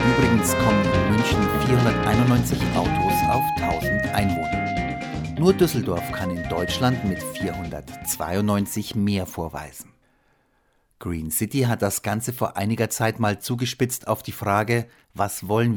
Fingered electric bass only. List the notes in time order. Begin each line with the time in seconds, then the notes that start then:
Already playing: A#1
0.22 F2
0.59 A#1
0.84 A#1
0.94 F1
1.31 F1
1.54 D2
1.79 muted fingered electric bass stroke
1.88 A#1
2.36 A#1
2.60 A#1
2.85 F1
3.23 D#2
3.47 muted fingered electric bass stroke
3.56 F1
3.81 C2
4.18 F1
4.42 muted fingered electric bass stroke
4.53 G2
4.76 C2
5.00 muted fingered electric bass stroke
5.14 D#2
5.49 G2
5.61 muted fingered electric bass stroke
5.74 C3
6.10 G2
6.44 C2
6.68 F2
7.06 D#2
7.31 muted fingered electric bass stroke
7.40 F2
7.65 C2
8.02 F2
8.26 muted fingered electric bass stroke
8.36 F2
8.59 C2
8.96 D#2
9.30 G2
9.55 C3
9.92 G2
10.27 C2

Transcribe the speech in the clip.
Übrigens kommen in München 491 Autos auf 1000 Einwohner. Nur Düsseldorf kann in Deutschland mit 492 mehr vorweisen. Green City hat das Ganze vor einiger Zeit mal zugespitzt auf die Frage, was wollen